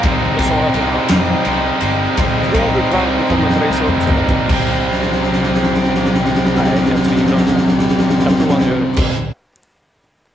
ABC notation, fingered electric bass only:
X:1
M:6/8
L:1/8
Q:3/8=49
K:Cm
V:1 name="Fingered electric bass" clef=bass
C,, C,, C,, F,, C,, G,,, | C,, C,, C,, F,, C,, G,,, | C,,6- | C,,4- C,, z |]